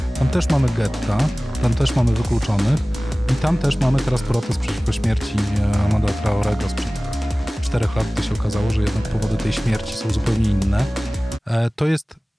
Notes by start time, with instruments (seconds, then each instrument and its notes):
Already playing: wobble bass B1, analog synth pad B3 F#4 C#5 D#5
0.15 detuned saw bass C#2, closed hi-hat, ride
0.33 kick, closed hi-hat
0.50 snare, closed hi-hat, ride
0.59 snare, closed hi-hat
0.68 wobble bass A1, snare, closed hi-hat, ride
0.85 closed hi-hat, ride
0.94 snare, closed hi-hat, ride
1.03 snare, closed hi-hat
1.11 ride
1.20 snare, closed hi-hat, ride
1.29 snare, closed hi-hat
1.38 closed hi-hat, ride
1.55 detuned saw bass B1, closed hi-hat, ride
1.64 snare, closed hi-hat, ride
1.72 kick, closed hi-hat
1.81 ride
1.90 snare, closed hi-hat, ride
1.99 kick, snare, closed hi-hat
2.07 detuned saw bass B1, closed hi-hat, ride
2.16 snare, ride
2.25 detuned saw bass G#1, analog synth pad G#3 D#4 G#4 B4, kick, closed hi-hat, ride, crash
2.42 wobble bass G#1, snare, closed hi-hat, ride
2.60 snare, closed hi-hat, ride
2.68 snare, closed hi-hat
2.77 wobble bass G#1, kick, closed hi-hat, ride
2.94 detuned saw bass A1, closed hi-hat, ride
3.12 kick, closed hi-hat, ride
3.29 snare, closed hi-hat, ride
3.38 snare, closed hi-hat
3.47 wobble bass F#1, closed hi-hat, ride
3.64 closed hi-hat, ride
3.73 ride
3.82 snare, closed hi-hat, ride
3.99 snare, closed hi-hat, ride
4.08 snare, closed hi-hat
4.17 closed hi-hat, ride
4.25 ride
4.34 closed hi-hat, ride
4.43 snare, closed hi-hat
4.51 wobble bass B1, kick, closed hi-hat, ride
4.60 snare
4.69 wobble bass G#1, snare, closed hi-hat, open hi-hat
4.78 kick, snare, closed hi-hat, ride
4.86 closed hi-hat, ride
5.04 detuned saw bass C#2, analog synth pad C#4 D#5 F5, kick, closed hi-hat, ride
5.21 wobble bass C#2, snare, closed hi-hat, ride
5.39 snare, closed hi-hat, ride
5.47 snare, closed hi-hat
5.56 wobble bass C#2, kick, closed hi-hat, ride
5.73 detuned saw bass D#2, closed hi-hat, ride
5.91 kick, closed hi-hat, ride
6.08 snare, closed hi-hat, ride
6.17 snare, closed hi-hat
6.26 wobble bass B1, closed hi-hat, ride
6.43 closed hi-hat, ride
6.52 ride
6.61 snare, closed hi-hat, ride
6.78 snare, closed hi-hat, ride
6.87 snare, closed hi-hat
6.96 closed hi-hat, ride
7.04 ride
7.13 wobble bass C#2, closed hi-hat, ride
7.22 snare, closed hi-hat
7.30 kick, closed hi-hat, ride
7.39 snare
7.48 snare, closed hi-hat, open hi-hat
7.57 kick, snare, closed hi-hat, ride
7.65 wobble bass C#2, closed hi-hat, ride
7.83 detuned saw bass A1, analog synth pad A3 E4 B4 C#5, kick, closed hi-hat, ride
8.00 wobble bass A1, snare, closed hi-hat, ride
8.18 snare, closed hi-hat, ride
8.26 snare, closed hi-hat
8.35 wobble bass A1, kick, closed hi-hat, ride
8.53 detuned saw bass B1, closed hi-hat, ride
8.70 kick, closed hi-hat, ride
8.87 snare, closed hi-hat, ride
8.96 snare, closed hi-hat
9.05 wobble bass E1, closed hi-hat, ride
9.22 closed hi-hat, ride
9.31 ride
9.40 snare, closed hi-hat, ride
9.57 snare, closed hi-hat, ride
9.66 snare, closed hi-hat
9.75 closed hi-hat, ride
9.83 ride
9.92 closed hi-hat, ride
10.01 snare, closed hi-hat
10.10 wobble bass C#2, kick, closed hi-hat, ride
10.18 snare
10.27 wobble bass A1, snare, closed hi-hat, open hi-hat
10.36 kick, snare, closed hi-hat, ride
10.44 closed hi-hat, ride
10.62 detuned saw bass B1, analog synth pad B3 F#4 D#5, kick, closed hi-hat, ride
10.79 wobble bass B1, snare, closed hi-hat, ride
10.97 snare, closed hi-hat, ride
11.06 snare, closed hi-hat
11.14 wobble bass B1, kick, closed hi-hat, ride
11.32 detuned saw bass C#2, closed hi-hat, ride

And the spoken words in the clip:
Tam też mamy getta, tam też mamy wykluczonych i tam też mamy teraz protest przeciwko śmierci e, Amanda Traorego sprzed czterech lat, gdy się okazało, że jednak powody tej śmierci są zupełnie inne. E, To jest